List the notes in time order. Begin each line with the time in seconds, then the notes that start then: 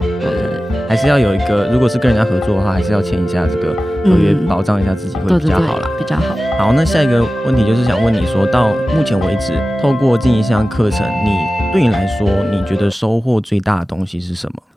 0.00 F2 F4 A4 C5 F5, bombo low
0.20 G4 C5
0.35 A4 C5 F5, bombo low
0.52 C5 F5
0.69 A3 C4 F4 A4 C5 D5 F5, bombo low
0.89 C5 D5 E5
1.02 A4 C5 F5, bombo rim, bombo low
1.20 C5 F5, bombo low
1.37 A3 C4 F4 A4 C5 F5, bombo low
1.56 B4 D5
1.62 A4
1.70 A4 C5 F5, bombo low
1.88 C5 F5
2.05 A3 C4 F4 G4 A4 C5 F5, bombo low
2.14 F4
2.40 A4 C5 F5, bombo rim, bombo low
2.57 C5 F5, bombo low
2.74 F2 F4 A4 C5 F5, bombo low
2.84 A4 C5
2.92 E4 A4
3.05 F4
3.09 A4 C5 F5, bombo low
3.26 C5 F5
3.44 A3 C4 F4 A4 C5 F5, bombo low
3.78 A4 C5 F5, bombo rim, bombo low
3.95 C5 F5, bombo low
4.11 A3 C4 F4 A4 C5 F5, bombo low
4.46 A4 C5 F5, bombo low
4.63 C5 F5
4.80 A3 C4 F4 A4 C5 F5, bombo low
5.15 A4 C5 D5 F5, bombo rim, bombo low
5.32 C5 F5, bombo low
5.48 C3 E4 G4 A4 C5 E5 C6, bombo low
5.68 G4 C5
5.82 E4 C5 E5 C6, bombo low
6.00 E4 E5 C6
6.17 G3 C4 E4 G4 C5 D5 E5 C6, bombo low
6.36 C5 E5
6.51 E4 C5 E5 C6, bombo rim, bombo low
6.68 E4 E5 C6, bombo low
6.84 G3 C4 E4 G4 C5 D5 E5 C6, bombo low
6.90 G4
7.19 E4 G#4 C5 E5 C6, bombo low
7.26 G4
7.37 E4 E5 C6
7.52 G3 C4 E4 G4 C5 E5 C6, bombo low
7.86 E4 C5 E5 C6, bombo rim, bombo low
8.03 E4 E5 C6, bombo low
8.13 B4 D5
8.20 C3 E4 G4 G#4 C5 E5 C6, bombo low
8.26 G4
8.53 E4 C5 E5 C6, bombo low
8.71 E4 E5 C6
8.87 G3 C4 E4 G4 C5 D5 E5 C6, bombo low
9.20 E4 C5 E5 C6, bombo rim, bombo low
9.37 E4 E5 C6, bombo low
9.54 G3 C4 E4 G4 C5 E5 C6, bombo low
9.88 E4 C5 E5 C6
10.07 E4 E5 C6
10.23 G3 C4 E4 G4 C5 D5 E5 C6, bombo low
10.57 E4 C5 E5 C6, bombo rim, bombo low
10.73 E4 E5 C6, bombo low
10.91 F2 A4 C5 F5 A5, bombo low
11.24 A4 C5 F5, bombo low
11.41 C5 F5
11.58 A3 C4 F4 A4 C5 F5, bombo low
11.91 A4 C5 D5 F5, bombo rim, bombo low
12.10 C5 F5, bombo low
12.24 A3 C4 F4 A4 C5 D5 F5, bombo low
12.60 A4 C5 F5, bombo low
12.74 G4 C5 F5
12.79 C5